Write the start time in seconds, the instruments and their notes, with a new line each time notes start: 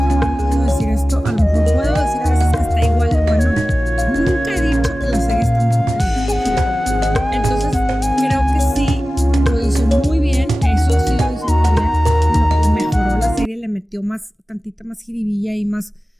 Already playing: sub bass C#2, analog synth pad D#3 C#4 F4, bansuri G#5
0.10 kalimba C#4, cajon slap, shaker
0.22 kick, cross-stick, shaker
0.39 sub bass C#2, kalimba G#4, shaker
0.51 kalimba C#4, cajon slap, shaker
0.68 kalimba C#5, cajon slap, shaker
0.80 sub bass C#2, kick, shaker
1.09 cajon slap, shaker
1.25 cajon bass, shaker
1.37 sub bass D#2, analog synth pad D#3 A#3 F#4, bansuri F5, kick, shaker
1.42 bansuri D#5
1.54 kalimba D#4, shaker
1.66 kalimba A#4, shaker
1.83 sub bass A#1, kalimba D#4, shaker
1.95 kalimba D#5, bansuri G#5, kick, cajon slap, shaker
2.24 sub bass D#2, kalimba D#4, bansuri G#5, shaker
2.28 bansuri F#5
2.41 kalimba F#5, cajon slap, shaker
2.53 kalimba D#4, bansuri F5, kick, cross-stick, shaker
2.70 sub bass D#2, shaker
2.82 kalimba A#4, cajon bass, shaker
3.00 shaker
3.10 sub bass D#2, kalimba D#4, bansuri F5, kick, shaker
3.14 bansuri D#5
3.27 kalimba D#5, cajon slap
3.39 bansuri C#5, shaker
3.56 kalimba D#4, cajon bass, shaker
3.69 sub bass A#1, analog synth pad C#3 A#3 F4, kick, shaker
3.86 shaker
3.98 kalimba F5, shaker
4.14 sub bass F1, kalimba C#4, shaker
4.27 kalimba A#4, cajon bass, kick, cajon slap, shaker
4.56 sub bass A#1, shaker
4.72 kalimba C#4, cajon slap, shaker
4.84 kick, cross-stick, shaker
5.01 sub bass A#1, kalimba C#5, shaker
5.13 kalimba C#4, bansuri F5, cajon slap, shaker
5.30 kalimba F5, cajon slap, shaker
5.42 sub bass A#2, kick, shaker
5.60 shaker
5.70 cajon slap, shaker
5.87 cajon bass, shaker
5.99 sub bass G#1, analog synth pad D#3 C4 G#4, bansuri F#5, kick, closed hi-hat, crash, shaker
6.16 kalimba C4, shaker
6.28 kalimba G#4, bansuri F#5 G#5, shaker
6.45 sub bass D#1, kalimba C4, closed hi-hat, shaker
6.57 kalimba C5, kick, cajon bass, cajon slap, closed hi-hat, shaker
6.86 sub bass G#1, kalimba C4, closed hi-hat, shaker
7.02 kalimba D#5, cajon slap, closed hi-hat, shaker
7.15 kalimba C4, bansuri G5, kick, cross-stick, closed hi-hat, shaker
7.26 bansuri G#5
7.31 sub bass G#1, shaker
7.44 kalimba G#4, cajon bass, shaker
7.61 closed hi-hat, shaker
7.73 sub bass G#1, kalimba C4, bansuri F#5, kick, closed hi-hat, shaker
7.89 kalimba C5, cajon slap
8.02 bansuri G#5, closed hi-hat, shaker
8.18 kalimba C4, closed hi-hat, shaker
8.30 sub bass C#2, analog synth pad C#4 F4, kick, closed hi-hat, shaker
8.48 shaker
8.59 kalimba C#5, shaker
8.75 sub bass G#1, kalimba C#4, closed hi-hat, shaker
8.88 kalimba F4, cajon bass, kick, cajon slap, closed hi-hat, shaker
9.17 sub bass C#2, closed hi-hat, shaker
9.34 kalimba C#4, cajon slap, closed hi-hat, shaker
9.46 kick, cross-stick, closed hi-hat, shaker
9.62 sub bass C#2, kalimba G#4, shaker
9.75 kalimba C#4, cajon slap, shaker
9.91 kalimba C#5, cajon slap, closed hi-hat, shaker
10.04 sub bass C#2, kick, closed hi-hat, shaker
10.33 cajon slap, closed hi-hat, shaker
10.49 cajon bass, closed hi-hat, shaker
10.62 sub bass D#2, analog synth pad D#3 A#3 F#4, bansuri G#5, kick, closed hi-hat, shaker
10.66 bansuri F#5
10.77 kalimba D#4, shaker
10.90 kalimba A#4, bansuri F#5, shaker
11.06 sub bass A#1, kalimba D#4, closed hi-hat, shaker
11.19 kalimba D#5, bansuri G#5, cajon bass, kick, cajon slap, closed hi-hat, shaker
11.42 bansuri C6
11.48 sub bass D#2, kalimba D#4, bansuri A#5, closed hi-hat, shaker
11.64 kalimba F#5, cajon slap, closed hi-hat, shaker
11.76 kalimba D#4, kick, cross-stick, closed hi-hat, shaker
11.93 sub bass D#2, shaker
12.05 kalimba A#4, cajon bass, shaker
12.22 closed hi-hat, shaker
12.34 sub bass D#2, kalimba D#4, kick, closed hi-hat, shaker
12.51 kalimba D#5, cajon slap
12.63 closed hi-hat, shaker
12.80 kalimba D#4, closed hi-hat, shaker
12.92 sub bass A#1, analog synth pad C#3 F4, bansuri F#5, kick, closed hi-hat, shaker
13.10 shaker
13.21 bansuri F5, kalimba F5, shaker
13.37 sub bass F1, kalimba C#4, closed hi-hat, shaker